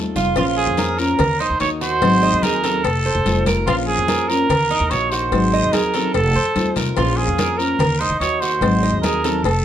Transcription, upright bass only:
Already playing: D#2
0.16 F1
0.36 A#1
0.67 F2
1.19 D#2
1.50 D#2
1.61 D#2
2.02 G#1
2.33 D#2
2.84 F1
3.15 F1
3.25 F1
3.67 A#1
3.98 F2
4.49 D#2
4.80 D#2
4.91 A#1
5.32 G#1
5.64 D#2
6.14 F1
6.35 F2
6.56 D#2
6.76 C2
6.97 A#1
7.28 F2
7.79 D#2
8.10 D#2
8.20 D#2
8.61 G#1
8.93 D#2
9.44 F1

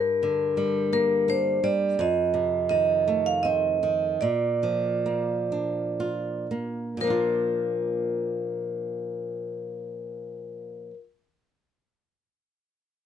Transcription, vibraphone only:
Already playing: A#4
0.93 A#4
1.30 C5
1.64 D5
2.01 D#5
2.69 D#5
3.26 F5
3.43 D#5
4.21 D5
7.01 A#4

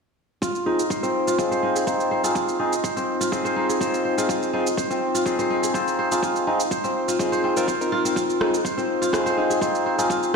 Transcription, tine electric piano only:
0.66 C4 D#4 F4 G#4
1.03 C4 D#4 F4 C5
1.39 C4 D#4 F4 G#4
1.87 C4 D#4 F4 C5
2.24 C4 D#4 F4 G#4
2.60 C4 D#4 F4 G#4
2.97 C4 D#4 F4 C5
3.32 C4 D#4 F4 G#4
3.81 C4 D#4 F4 C5
4.18 C4 D#4 F4 G#4
4.53 C4 D#4 F4 G#4
4.90 C4 D#4 F4 C5
5.26 C4 D#4 F4 G#4
5.74 C4 D#4 F4 C5
6.12 C4 D#4 F4 G#4
6.47 C4 D#4 F4 G#4
6.84 C4 D#4 F4 C5
7.20 C4 D#4 F4 G#4
7.57 C4 D#4 F4 A#4
7.81 C4 D#4 F4 A#4
8.41 C4 D#4 F4 G#4
8.77 C4 D#4 F4 C5
9.13 C4 D#4 F4 G#4
9.62 C4 D#4 F4 C5
9.98 C4 D#4 F4 G#4

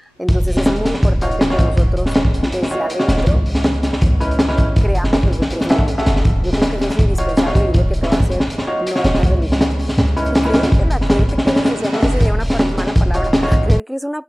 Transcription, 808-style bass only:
0.29 D#1
1.03 D#1
1.77 D#1
3.08 D#1
3.27 C#2
4.02 C#2
4.77 F#1
6.07 F#1
6.25 D#1
6.99 D#1
7.75 D#1
9.04 D#1
9.23 C#2
9.98 C#2
10.72 F#1
12.03 F#1
12.21 D#1
12.96 D#1
13.70 D#1

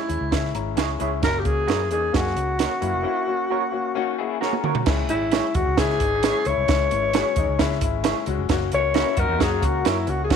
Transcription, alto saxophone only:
Already playing: E4
1.24 A#4
1.39 G4
1.45 G#4
1.92 G#4
2.15 F#4
5.10 E4
5.55 F#4
5.78 G#4
6.47 C#5
8.74 C#5
9.19 A#4
9.41 G#4
9.64 F#4
9.87 E4
10.10 F#4
10.24 G#4
10.31 F#4

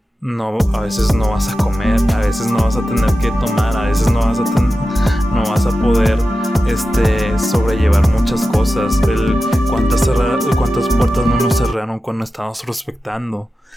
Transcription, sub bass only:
0.60 G1
0.99 G1
1.35 G1
1.84 G1
2.23 G1
2.58 G1
2.97 G1
3.33 G1
3.83 G1
4.21 G1
4.57 G1
4.95 G1
5.31 G1
5.81 G1
6.19 G1
6.55 G1
6.94 G1
7.30 G1
7.79 D2
8.18 G1
8.54 G1
8.92 G1
9.28 G1
9.78 G1
10.16 G1
10.52 G1
10.90 G1
11.26 G1

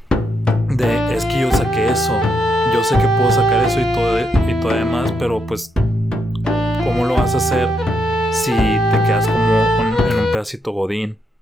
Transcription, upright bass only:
0.11 A1
1.52 E2
2.94 A1
4.34 E2
5.76 A1
7.17 E2
8.59 A1
9.99 E2

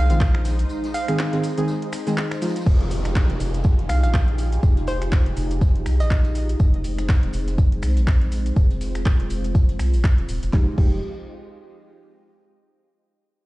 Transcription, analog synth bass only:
Already playing: C2
0.10 A#1
2.66 F1
3.30 F1
3.40 F1
3.89 C2
4.03 A#1
4.63 F1
5.26 F1
5.37 F1
5.86 C2
6.00 A#1
6.60 F1
7.23 F1
7.34 F1
7.83 C2
7.97 A#1
8.56 F1
9.20 F1
9.30 F1
9.79 C2
9.94 A#1
10.18 F1
10.29 D#1
10.43 F1
10.53 F1
10.78 F1

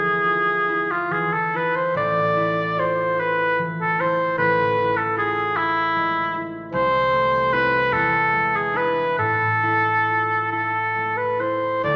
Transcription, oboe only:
Already playing: G#4
0.91 F4
1.12 G#4
1.33 A4
1.56 B4
1.76 C5
1.97 D5
2.79 C5
3.20 B4
3.81 A4
4.00 C5
4.38 B4
4.96 A4
5.18 G#4
5.57 E4
6.73 C5
7.53 B4
7.92 A4
8.56 G#4
8.76 B4
9.19 A4
10.51 A4
11.17 B4
11.40 C5
11.84 D5

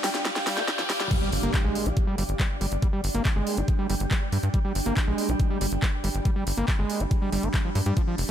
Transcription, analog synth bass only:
1.32 G1
1.43 G1
1.65 A#1
1.86 A#1
2.18 G1
2.29 G1
2.61 G1
2.72 G1
3.04 G1
3.15 G1
3.36 G1
3.57 G1
3.90 G1
4.00 G1
4.32 G2
4.43 G2
4.75 G1
4.86 G1
5.07 A#1
5.29 A#1
5.61 G1
5.72 G1
6.04 G1
6.15 G1
6.47 G1
6.57 G1
6.79 G1
7.00 G1
7.32 G1
7.43 G1
7.75 G2
7.86 G2
8.18 F1

